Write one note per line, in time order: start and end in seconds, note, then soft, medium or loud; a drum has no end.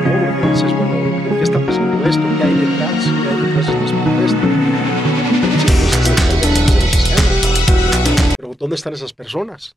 0.00 1.64 F3 medium
0.00 1.64 C#4 medium
0.00 1.64 G#4 medium
0.00 1.64 C#5 medium
0.05 0.40 C#3 medium
0.05 0.17 C#3 loud
0.05 0.40 G#3 medium
0.05 0.40 C#4 medium
0.05 0.40 F4 medium
0.05 0.33 F4 medium
0.05 0.40 D#5 medium
0.05 closed hi-hat medium
0.18 0.26 C#4 medium
0.18 closed hi-hat medium
0.30 0.38 G#3 loud
0.30 closed hi-hat soft
0.43 1.65 C#3 medium
0.43 0.55 F3 loud
0.43 1.65 G#3 medium
0.43 1.65 C#4 medium
0.43 0.70 D#4 medium
0.43 1.65 F4 medium
0.43 1.65 C#5 medium
0.43 closed hi-hat medium
0.55 0.60 C#3 loud
0.55 closed hi-hat medium
0.68 0.73 C#4 medium
0.68 closed hi-hat medium
0.80 0.85 G#3 medium
0.80 closed hi-hat soft
0.93 0.98 F3 medium
0.93 closed hi-hat medium
1.05 1.17 C#3 medium
1.05 closed hi-hat medium
1.18 1.26 C#4 medium
1.18 closed hi-hat medium
1.30 1.39 G#3 medium
1.30 1.58 G#4 loud
1.43 1.55 F3 loud
1.43 closed hi-hat medium
1.55 1.60 C#3 loud
1.55 closed hi-hat medium
1.68 5.64 D#3 medium
1.68 2.02 F#3 medium
1.68 3.66 A#3 medium
1.68 2.02 A#3 medium
1.68 2.02 D#4 medium
1.68 1.73 D#4 medium
1.68 5.64 F#4 medium
1.68 1.95 F#4 loud
1.68 3.66 A#4 medium
1.68 2.02 A#4 medium
1.68 closed hi-hat medium
1.68 riser medium
1.80 1.85 A#3 medium
1.93 1.98 F#3 medium
1.93 closed hi-hat medium
2.05 2.17 D#3 loud
2.05 2.40 F#3 medium
2.05 2.40 A#3 medium
2.05 2.40 D#4 medium
2.05 2.33 D#4 medium
2.05 2.40 A#4 loud
2.05 closed hi-hat medium
2.18 2.26 D#4 medium
2.18 closed hi-hat medium
2.30 2.39 A#3 loud
2.30 closed hi-hat soft
2.43 3.65 F#3 medium
2.43 2.55 F#3 loud
2.43 3.65 A#3 medium
2.43 2.70 C#4 medium
2.43 3.65 D#4 medium
2.43 3.65 C5 medium
2.43 closed hi-hat medium
2.55 2.60 D#3 loud
2.55 closed hi-hat medium
2.68 2.73 D#4 medium
2.68 closed hi-hat medium
2.80 2.85 A#3 medium
2.80 closed hi-hat soft
2.93 2.98 F#3 medium
2.93 closed hi-hat medium
3.05 3.17 D#3 medium
3.05 closed hi-hat medium
3.18 3.26 D#4 medium
3.18 closed hi-hat medium
3.30 3.39 A#3 medium
3.30 3.58 F#4 medium
3.43 3.55 F#3 loud
3.43 closed hi-hat medium
3.55 3.60 D#3 loud
3.55 closed hi-hat soft
3.68 4.02 B2 medium
3.68 4.02 F#3 medium
3.68 4.02 B3 medium
3.68 3.73 B3 medium
3.68 5.66 B3 medium
3.68 4.02 D#4 medium
3.68 3.95 F#4 loud
3.68 4.02 A4 medium
3.68 5.66 A4 medium
3.68 closed hi-hat medium
3.81 3.85 A3 medium
3.93 3.98 F#3 medium
3.93 closed hi-hat medium
4.05 4.40 B2 medium
4.05 4.17 D#3 loud
4.05 4.40 F#3 medium
4.05 4.40 B3 medium
4.05 4.33 D#4 medium
4.05 4.40 D#4 medium
4.05 4.40 B4 medium
4.05 closed hi-hat medium
4.18 4.26 B3 medium
4.18 closed hi-hat medium
4.30 4.39 A3 loud
4.30 closed hi-hat soft
4.43 5.40 B2 medium
4.43 4.55 F#3 loud
4.43 5.40 F#3 medium
4.43 5.40 B3 medium
4.43 4.70 C#4 medium
4.43 5.40 D#4 medium
4.43 5.40 A4 loud
4.43 closed hi-hat medium
4.55 4.60 D#3 loud
4.55 closed hi-hat medium
4.68 4.73 B3 medium
4.68 closed hi-hat medium
4.80 4.85 A3 medium
4.80 closed hi-hat soft
4.93 4.98 F#3 medium
4.93 closed hi-hat medium
5.05 5.17 D#3 medium
5.05 closed hi-hat medium
5.18 5.26 B3 medium
5.18 closed hi-hat medium
5.30 5.38 A3 loud
5.30 5.58 B3 loud
5.30 closed hi-hat soft
5.43 5.55 F#3 medium
5.43 5.65 F#3 medium
5.43 5.65 B3 medium
5.43 5.65 D#4 medium
5.43 5.65 B4 medium
5.43 closed hi-hat medium
5.55 5.60 D#3 loud
5.55 closed hi-hat medium
5.68 5.89 E1 loud
5.68 6.02 B3 medium
5.68 6.02 E4 medium
5.68 6.02 F#4 medium
5.68 6.02 G4 loud
5.68 5.95 G4 loud
5.68 8.35 B4 medium
5.68 8.35 E5 medium
5.68 8.35 F#5 medium
5.68 kick loud
5.68 closed hi-hat medium
5.68 crash loud
5.93 6.14 B1 loud
5.93 clap medium
5.93 closed hi-hat medium
6.05 6.40 B3 medium
6.05 6.33 E4 medium
6.05 6.40 E4 medium
6.05 6.40 F#4 loud
6.05 6.40 G4 loud
6.05 closed hi-hat medium
6.18 6.39 E1 loud
6.18 kick loud
6.18 snare loud
6.18 clap medium
6.18 closed hi-hat medium
6.30 closed hi-hat soft
6.43 6.53 E1 medium
6.43 7.65 F#3 medium
6.43 7.65 B3 medium
6.43 6.70 D4 loud
6.43 7.65 E4 medium
6.43 7.65 A4 medium
6.43 closed hi-hat medium
6.55 6.66 E1 medium
6.55 closed hi-hat medium
6.68 6.89 E1 loud
6.68 kick loud
6.68 closed hi-hat medium
6.81 closed hi-hat soft
6.93 7.14 E1 medium
6.93 kick medium
6.93 closed hi-hat medium
7.05 closed hi-hat medium
7.18 7.39 E1 medium
7.18 kick loud
7.18 snare loud
7.18 clap medium
7.18 closed hi-hat medium
7.30 7.58 G4 loud
7.43 7.64 E1 medium
7.43 closed hi-hat medium
7.55 closed hi-hat medium
7.68 7.89 E1 loud
7.68 8.02 B3 medium
7.68 8.02 E4 medium
7.68 7.95 F#4 loud
7.68 8.02 F#4 medium
7.68 8.02 G4 loud
7.68 kick loud
7.68 closed hi-hat medium
7.93 8.14 B1 loud
7.93 clap medium
7.93 closed hi-hat medium
8.05 8.35 F#3 medium
8.05 8.35 B3 medium
8.05 8.33 D4 medium
8.05 8.35 E4 medium
8.05 8.35 A4 medium
8.05 snare soft
8.05 closed hi-hat medium
8.18 8.35 E1 loud
8.18 kick loud
8.18 snare loud
8.18 clap loud
8.18 closed hi-hat medium
8.31 closed hi-hat soft